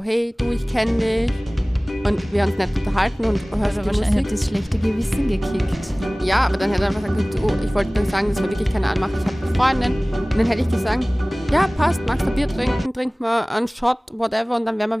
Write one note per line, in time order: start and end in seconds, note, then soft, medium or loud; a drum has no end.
0.39 0.75 E1 medium
0.39 0.56 D4 medium
0.39 0.56 G4 medium
0.39 0.57 B4 medium
0.39 kick medium
0.39 closed hi-hat medium
0.57 muted clean electric guitar stroke soft
0.57 closed hi-hat soft
0.69 muted clean electric guitar stroke soft
0.69 closed hi-hat medium
0.86 0.96 B1 medium
0.86 0.97 D4 soft
0.86 0.96 G4 medium
0.86 0.96 C#5 medium
0.86 snare soft
0.86 closed hi-hat medium
0.99 snare loud
1.17 1.25 G1 medium
1.17 closed hi-hat soft
1.28 1.41 D4 medium
1.28 1.41 G4 medium
1.28 1.42 B4 medium
1.28 kick medium
1.28 closed hi-hat medium
1.46 1.55 A1 medium
1.46 muted clean electric guitar stroke soft
1.46 closed hi-hat soft
1.57 1.80 B1 medium
1.57 muted clean electric guitar stroke soft
1.57 kick medium
1.57 closed hi-hat medium
1.75 muted clean electric guitar stroke soft
1.75 kick medium
1.75 closed hi-hat soft
1.87 2.04 D4 medium
1.87 2.05 G4 medium
1.87 2.05 B4 medium
1.87 closed hi-hat medium
2.05 2.14 D2 medium
2.05 kick medium
2.05 snare soft
2.05 closed hi-hat soft
2.17 muted clean electric guitar stroke soft
2.17 snare loud
2.35 2.44 E2 medium
2.46 2.60 D4 medium
2.46 2.60 G4 medium
2.46 2.60 B4 medium
2.46 closed hi-hat medium
2.64 2.74 D#1 medium
2.64 muted clean electric guitar stroke soft
2.64 snare soft
2.64 closed hi-hat soft
2.75 3.12 E1 medium
2.75 2.92 D4 medium
2.75 2.93 G4 medium
2.75 2.93 B4 medium
2.75 kick medium
2.75 closed hi-hat medium
2.94 muted clean electric guitar stroke soft
2.94 closed hi-hat soft
3.06 muted clean electric guitar stroke soft
3.06 closed hi-hat medium
3.23 3.33 B1 medium
3.23 3.33 D4 soft
3.23 3.32 G4 medium
3.23 3.32 C#5 medium
3.23 snare soft
3.23 closed hi-hat medium
3.35 muted clean electric guitar stroke soft
3.35 snare medium
3.53 3.62 G1 medium
3.53 closed hi-hat soft
3.64 3.77 D4 medium
3.64 3.78 G4 medium
3.64 3.78 B4 medium
3.64 kick medium
3.64 closed hi-hat medium
3.83 3.92 A1 medium
3.83 muted clean electric guitar stroke soft
3.83 closed hi-hat soft
3.94 4.16 B1 medium
3.94 kick medium
3.94 closed hi-hat medium
4.12 muted clean electric guitar stroke soft
4.12 kick medium
4.12 closed hi-hat soft
4.24 4.40 D4 medium
4.24 4.41 G4 medium
4.24 4.41 B4 medium
4.24 closed hi-hat medium
4.42 4.51 D2 medium
4.42 muted clean electric guitar stroke soft
4.42 kick medium
4.42 snare soft
4.42 closed hi-hat soft
4.54 muted clean electric guitar stroke soft
4.54 snare loud
4.71 4.80 E2 medium
4.71 kick medium
4.71 snare soft
4.83 4.96 D4 medium
4.83 4.96 G4 medium
4.83 4.96 B4 medium
4.83 closed hi-hat medium
5.01 5.10 D#1 medium
5.01 muted clean electric guitar stroke soft
5.01 snare soft
5.01 closed hi-hat medium
5.12 5.48 E1 medium
5.12 5.26 E3 medium
5.12 5.29 D4 medium
5.12 5.29 G4 medium
5.12 5.29 B4 medium
5.12 kick loud
5.12 closed hi-hat medium
5.12 low conga medium
5.30 muted clean electric guitar stroke medium
5.30 closed hi-hat soft
5.42 5.55 G3 medium
5.42 5.55 D4 medium
5.42 5.55 F#4 loud
5.42 muted clean electric guitar stroke soft
5.42 closed hi-hat medium
5.42 muted conga soft
5.42 high conga medium
5.60 5.69 B1 medium
5.60 5.65 D4 soft
5.60 5.69 D4 soft
5.60 5.65 F#4 soft
5.60 5.69 G4 medium
5.60 5.69 C#5 medium
5.60 kick medium
5.60 snare soft
5.60 closed hi-hat medium
5.71 5.85 E3 medium
5.71 muted clean electric guitar stroke soft
5.71 snare loud
5.71 muted conga soft
5.89 5.98 G1 medium
5.89 closed hi-hat soft
5.89 high conga medium
6.01 6.14 G3 medium
6.01 6.14 D4 medium
6.01 6.15 D4 medium
6.01 6.15 F#4 medium
6.01 6.15 G4 medium
6.01 6.15 B4 medium
6.01 closed hi-hat medium
6.01 low conga medium
6.19 6.29 A1 medium
6.19 6.24 D4 soft
6.19 6.24 F#4 soft
6.19 muted clean electric guitar stroke soft
6.19 closed hi-hat soft
6.30 6.53 B1 loud
6.30 closed hi-hat medium
6.30 muted conga soft
6.49 6.58 G3 medium
6.49 6.58 D4 medium
6.49 6.58 F#4 medium
6.49 muted clean electric guitar stroke soft
6.49 closed hi-hat soft
6.61 6.74 E3 medium
6.61 6.82 D4 medium
6.61 6.79 G4 medium
6.61 6.78 B4 medium
6.61 open hi-hat medium
6.78 6.86 D2 medium
6.78 6.87 G3 medium
6.78 6.87 D4 medium
6.78 6.87 F#4 medium
6.78 muted clean electric guitar stroke medium
6.78 kick medium
6.78 snare soft
6.78 closed hi-hat soft
6.78 high conga medium
6.90 muted clean electric guitar stroke soft
6.90 snare loud
7.07 7.17 E2 medium
7.07 7.16 G3 medium
7.07 7.16 D4 medium
7.07 7.17 F#4 medium
7.07 closed hi-hat soft
7.07 high conga medium
7.18 7.31 D4 medium
7.18 7.32 G4 medium
7.18 7.32 B4 medium
7.18 closed hi-hat medium
7.18 muted conga soft
7.18 low conga medium
7.37 7.46 D#1 medium
7.37 7.45 E3 medium
7.37 muted clean electric guitar stroke soft
7.37 kick medium
7.37 snare soft
7.37 closed hi-hat medium
7.48 7.84 E1 medium
7.48 7.61 G3 medium
7.48 7.65 D4 medium
7.48 7.62 D4 medium
7.48 7.62 F#4 medium
7.48 7.65 G4 medium
7.48 7.64 B4 medium
7.48 kick loud
7.48 closed hi-hat loud
7.48 muted conga soft
7.48 low conga medium
7.66 muted clean electric guitar stroke soft
7.76 7.91 E3 medium
7.76 muted clean electric guitar stroke soft
7.76 closed hi-hat medium
7.76 muted conga soft
7.76 high conga medium
7.95 8.05 B1 loud
7.95 8.04 G3 medium
7.95 8.04 D4 medium
7.95 8.05 D4 soft
7.95 8.04 F#4 medium
7.95 8.05 G4 soft
7.95 8.04 C#5 medium
7.95 kick loud
7.95 snare soft
7.95 closed hi-hat medium
8.07 snare loud
8.07 muted conga soft
8.25 8.34 G1 medium
8.25 high conga medium
8.36 8.49 G3 medium
8.36 8.50 D4 medium
8.36 8.49 D4 medium
8.36 8.50 F#4 loud
8.36 8.50 G4 medium
8.36 8.50 B4 medium
8.36 closed hi-hat medium
8.36 low conga medium
8.55 8.63 A1 medium
8.55 muted clean electric guitar stroke soft
8.55 closed hi-hat medium
8.66 8.88 B1 medium
8.66 kick medium
8.66 closed hi-hat medium
8.66 muted conga soft
8.84 8.93 G3 medium
8.84 8.93 D4 medium
8.84 8.93 F#4 medium
8.84 muted clean electric guitar stroke soft
8.84 closed hi-hat soft
8.95 9.09 E3 medium
8.95 9.12 D4 medium
8.95 9.12 G4 medium
8.95 9.12 B4 medium
8.95 kick medium
8.95 open hi-hat medium
9.13 9.23 D2 medium
9.13 9.22 G3 medium
9.13 9.22 D4 medium
9.13 9.22 F#4 medium
9.13 muted clean electric guitar stroke soft
9.13 snare soft
9.13 closed hi-hat soft
9.13 high conga medium
9.26 muted clean electric guitar stroke soft
9.26 snare loud
9.42 9.52 E2 medium
9.42 9.51 G3 medium
9.42 9.51 D4 medium
9.42 9.51 F#4 medium
9.42 snare soft
9.42 closed hi-hat soft
9.42 high conga medium
9.54 9.67 E3 medium
9.54 9.67 D4 medium
9.54 9.68 G4 medium
9.54 9.68 B4 medium
9.54 kick medium
9.54 closed hi-hat medium
9.54 muted conga soft
9.54 low conga medium
9.72 9.81 D#1 medium
9.72 9.81 G3 medium
9.72 9.81 D4 medium
9.72 9.81 F#4 medium
9.72 muted clean electric guitar stroke medium
9.72 snare soft
9.72 closed hi-hat medium
9.83 10.20 E1 medium
9.83 9.97 E3 medium
9.83 10.00 D4 medium
9.83 10.01 G4 medium
9.83 10.00 B4 loud
9.83 kick loud
9.83 closed hi-hat medium
9.83 muted conga soft
9.83 low conga medium
10.02 muted clean electric guitar stroke soft
10.02 closed hi-hat soft
10.13 10.26 G3 medium
10.13 10.26 D4 medium
10.13 10.26 F#4 loud
10.13 muted clean electric guitar stroke soft
10.13 closed hi-hat medium
10.13 muted conga soft
10.13 high conga medium
10.31 10.40 B1 medium
10.31 10.36 D4 soft
10.31 10.40 D4 medium
10.31 10.36 F#4 soft
10.31 10.40 G4 medium
10.31 10.40 C#5 medium
10.31 kick medium
10.31 snare soft
10.31 closed hi-hat medium
10.42 10.50 E2 soft
10.42 10.56 E3 medium
10.42 muted clean electric guitar stroke soft
10.42 snare loud
10.42 muted conga soft
10.60 10.69 E2 loud
10.60 high conga medium
10.72 10.85 G3 medium
10.72 10.86 D4 medium
10.72 10.85 D4 medium
10.72 10.86 F#4 medium
10.72 10.86 G4 medium
10.72 10.86 B4 medium
10.72 closed hi-hat medium
10.72 low conga medium
10.89 10.98 A1 medium
10.89 10.95 D4 soft
10.89 10.95 F#4 soft
10.89 muted clean electric guitar stroke medium
10.89 closed hi-hat soft
11.01 11.24 B1 loud
11.01 closed hi-hat medium
11.01 muted conga soft
11.19 11.28 G3 medium
11.19 11.29 D4 medium
11.19 11.29 F#4 medium
11.19 muted clean electric guitar stroke soft
11.19 closed hi-hat soft
11.31 11.45 E3 medium
11.31 11.48 D4 medium
11.31 11.48 G4 medium
11.31 11.47 B4 medium
11.31 open hi-hat medium
11.31 muted conga soft
11.48 11.58 D2 medium
11.48 11.58 G3 medium
11.48 11.58 D4 medium
11.48 11.58 F#4 medium
11.48 muted clean electric guitar stroke medium
11.48 kick medium
11.48 snare soft
11.48 closed hi-hat soft
11.48 high conga medium
11.61 muted clean electric guitar stroke soft
11.61 snare loud
11.61 muted conga soft
11.78 11.87 E2 medium
11.78 11.87 G3 medium
11.78 11.88 D4 medium
11.78 11.88 F#4 medium
11.78 closed hi-hat soft
11.78 high conga medium
11.89 12.03 D4 medium
11.89 12.03 G4 medium
11.89 12.04 B4 medium
11.89 closed hi-hat medium
11.89 muted conga soft
11.89 low conga medium
12.08 12.17 D#1 medium
12.08 12.17 E3 medium
12.08 muted clean electric guitar stroke soft
12.08 kick medium
12.08 snare soft
12.08 closed hi-hat medium
12.19 12.55 E1 medium
12.19 12.33 G3 medium
12.19 12.42 D4 medium
12.19 12.33 D4 medium
12.19 12.33 F#4 loud
12.19 12.38 G4 medium
12.19 12.37 B4 medium
12.19 kick loud
12.19 closed hi-hat medium
12.19 low conga medium
12.37 muted clean electric guitar stroke soft
12.37 closed hi-hat soft
12.49 12.63 E3 medium
12.49 muted clean electric guitar stroke soft
12.49 closed hi-hat medium
12.49 muted conga soft
12.49 high conga medium
12.66 12.76 B1 medium
12.66 12.76 G3 medium
12.66 12.75 B3 medium
12.66 12.76 D4 medium
12.66 12.75 E4 medium
12.66 12.76 F#4 medium
12.66 12.75 G4 medium
12.66 12.75 B4 medium
12.66 12.75 C#5 medium
12.66 kick medium
12.66 snare soft
12.66 closed hi-hat medium
12.77 muted clean electric guitar stroke soft
12.77 snare loud